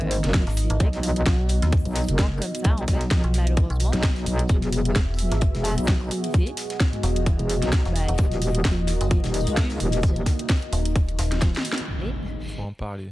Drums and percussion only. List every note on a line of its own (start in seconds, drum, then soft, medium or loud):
0.01 closed hi-hat soft
0.11 closed hi-hat medium
0.11 open hi-hat loud
0.24 snare soft
0.24 closed hi-hat medium
0.33 kick loud
0.33 snare loud
0.33 closed hi-hat medium
0.47 snare medium
0.47 closed hi-hat soft
0.57 closed hi-hat medium
0.57 open hi-hat loud
0.70 closed hi-hat medium
0.80 kick loud
0.80 closed hi-hat medium
0.93 snare soft
0.93 closed hi-hat soft
1.03 closed hi-hat medium
1.03 open hi-hat loud
1.16 closed hi-hat medium
1.26 kick loud
1.26 snare loud
1.26 closed hi-hat medium
1.49 closed hi-hat medium
1.49 open hi-hat loud
1.62 snare soft
1.62 closed hi-hat medium
1.73 kick loud
1.73 closed hi-hat medium
1.85 closed hi-hat soft
1.95 snare loud
1.95 closed hi-hat medium
1.95 open hi-hat loud
2.09 closed hi-hat medium
2.18 kick loud
2.18 snare loud
2.18 closed hi-hat medium
2.42 closed hi-hat medium
2.42 open hi-hat loud
2.55 closed hi-hat soft
2.55 closed hi-hat medium
2.64 kick loud
2.64 closed hi-hat medium
2.77 closed hi-hat soft
2.88 kick medium
2.88 snare soft
2.88 closed hi-hat medium
2.88 open hi-hat loud
3.00 snare soft
3.00 closed hi-hat medium
3.11 kick loud
3.11 snare loud
3.11 closed hi-hat medium
3.24 closed hi-hat soft
3.34 snare medium
3.34 closed hi-hat medium
3.34 open hi-hat loud
3.47 closed hi-hat medium
3.57 kick loud
3.57 closed hi-hat medium
3.70 closed hi-hat soft
3.80 closed hi-hat medium
3.80 open hi-hat loud
3.93 snare soft
3.93 closed hi-hat medium
4.03 kick loud
4.03 snare loud
4.03 closed hi-hat medium
4.16 snare soft
4.16 closed hi-hat soft
4.26 closed hi-hat medium
4.26 open hi-hat loud
4.39 closed hi-hat medium
4.49 kick loud
4.49 closed hi-hat medium
4.62 snare medium
4.62 closed hi-hat soft
4.72 closed hi-hat medium
4.72 open hi-hat loud
4.85 closed hi-hat medium
4.95 kick loud
4.95 snare loud
4.95 closed hi-hat medium
4.95 closed hi-hat loud
5.19 closed hi-hat medium
5.19 open hi-hat loud
5.32 snare soft
5.32 closed hi-hat medium
5.41 kick loud
5.41 closed hi-hat medium
5.55 snare soft
5.55 closed hi-hat soft
5.64 closed hi-hat medium
5.64 open hi-hat loud
5.78 closed hi-hat medium
5.88 kick loud
5.88 snare loud
5.88 closed hi-hat medium
6.11 closed hi-hat medium
6.11 open hi-hat loud
6.24 closed hi-hat medium
6.24 closed hi-hat soft
6.34 kick loud
6.34 closed hi-hat medium
6.34 closed hi-hat loud
6.46 closed hi-hat soft
6.57 snare medium
6.57 closed hi-hat medium
6.57 open hi-hat loud
6.70 snare soft
6.70 closed hi-hat medium
6.80 kick loud
6.80 snare loud
6.80 closed hi-hat medium
6.93 closed hi-hat soft
7.03 snare soft
7.03 closed hi-hat medium
7.03 open hi-hat medium
7.16 closed hi-hat medium
7.26 kick loud
7.26 closed hi-hat medium
7.39 closed hi-hat soft
7.50 closed hi-hat medium
7.50 open hi-hat loud
7.62 snare soft
7.62 closed hi-hat medium
7.72 kick loud
7.72 snare loud
7.72 closed hi-hat medium
7.85 snare soft
7.85 closed hi-hat soft
7.96 closed hi-hat medium
7.96 open hi-hat medium
8.08 closed hi-hat medium
8.18 kick loud
8.18 closed hi-hat medium
8.31 snare soft
8.31 closed hi-hat soft
8.42 closed hi-hat medium
8.42 open hi-hat loud
8.55 closed hi-hat medium
8.65 kick loud
8.65 snare loud
8.65 closed hi-hat medium
8.87 snare loud
8.87 closed hi-hat medium
8.87 open hi-hat medium
9.01 closed hi-hat medium
9.11 kick loud
9.11 closed hi-hat medium
9.24 snare loud
9.24 closed hi-hat medium
9.24 closed hi-hat soft
9.34 open hi-hat loud
9.47 closed hi-hat medium
9.57 kick loud
9.57 snare soft
9.57 snare loud
9.57 closed hi-hat medium
9.69 snare loud
9.69 closed hi-hat medium
9.80 open hi-hat medium
9.92 snare soft
9.92 closed hi-hat medium
10.03 kick loud
10.03 closed hi-hat medium
10.16 closed hi-hat soft
10.26 kick medium
10.26 snare loud
10.26 closed hi-hat medium
10.26 open hi-hat loud
10.39 closed hi-hat medium
10.49 kick loud
10.49 snare loud
10.49 closed hi-hat medium
10.62 closed hi-hat soft
10.73 closed hi-hat medium
10.73 open hi-hat medium
10.85 closed hi-hat medium
10.96 kick loud
10.96 closed hi-hat medium
11.09 closed hi-hat soft
11.19 snare loud
11.19 closed hi-hat medium
11.19 open hi-hat loud
11.32 snare soft
11.32 closed hi-hat medium
11.41 kick loud
11.41 snare medium
11.41 snare loud
11.41 closed hi-hat loud
11.41 closed hi-hat medium
11.54 snare soft
11.54 closed hi-hat soft
11.57 snare medium
11.65 closed hi-hat medium
11.65 open hi-hat medium
11.72 snare loud
11.78 closed hi-hat medium
11.88 crash medium